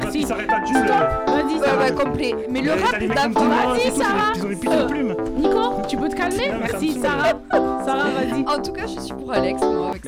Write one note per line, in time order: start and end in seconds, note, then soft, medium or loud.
0.00 0.72 C4 medium
0.00 0.72 E4 medium
0.00 0.72 G4 medium
0.23 0.33 C2 loud
0.49 0.59 C2 medium
0.49 0.73 A5 medium
0.62 0.72 C2 loud
0.75 0.85 C2 loud
0.75 1.27 C4 medium
0.75 1.27 E4 medium
0.75 1.26 A4 medium
0.75 0.99 G5 medium
1.01 1.11 C3 loud
1.01 1.25 E5 medium
1.27 1.38 D2 loud
1.27 3.32 D4 medium
1.27 3.32 F#4 medium
1.27 3.32 A4 medium
1.53 1.64 D2 loud
1.66 1.77 D2 loud
1.79 1.90 D2 loud
2.05 2.16 D3 loud
2.32 2.42 D2 loud
2.58 2.68 D2 loud
2.71 2.81 D2 loud
2.84 2.94 D2 loud
3.10 3.20 D3 loud
3.36 3.46 A1 loud
3.36 4.64 C4 medium
3.36 4.64 E4 medium
3.36 4.64 A4 medium
3.62 3.72 A1 loud
3.75 3.85 A1 medium
3.88 3.98 A1 loud
4.14 4.24 A2 medium
4.40 4.50 A1 loud
4.66 4.77 A1 loud
4.66 5.44 C4 medium
4.66 5.44 E4 soft
4.66 5.44 A4 medium
4.79 4.90 A1 loud
4.92 5.03 A1 medium
5.18 5.29 A2 medium
5.44 5.55 G1 loud
5.44 7.49 B3 medium
5.44 7.49 D4 medium
5.44 7.49 G4 medium
5.70 5.81 G1 loud
5.83 5.94 G1 loud
5.97 6.07 G1 loud
6.23 6.33 G2 medium
6.49 6.59 G1 loud
6.75 6.85 G1 loud
6.88 6.98 G1 loud
7.01 7.11 G1 loud
7.27 7.38 G2 loud
7.53 7.64 C2 loud
7.53 9.32 C4 medium
7.53 9.32 E4 medium
7.53 9.32 G4 medium
7.79 7.90 C2 loud
7.92 8.03 C2 medium
8.05 8.16 C2 loud
8.32 8.42 C3 medium
8.57 8.68 C2 loud
8.84 8.94 C2 medium
8.97 9.07 C2 loud
9.10 9.20 C2 loud
9.36 9.46 C3 loud
9.36 9.62 C4 medium
9.36 9.62 E4 medium
9.36 9.62 G4 medium
9.62 9.72 D2 loud
9.62 9.93 D4 medium
9.62 9.93 F#4 medium
9.62 9.93 A4 medium
9.88 9.93 D2 loud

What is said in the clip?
parce Merci. qu'il s'arrête à. Stop, euh, vas-y Ouais, Sarah. ouais, complet. Mais le rap d'avant. Vas-y, Sarah. Ils ont des putains Euh, de plumes. Nico, tu peux te calmer? Ça Merci. Sarah. Sarah, vas-y. En tout cas, je suis pour Alex, moi, avec.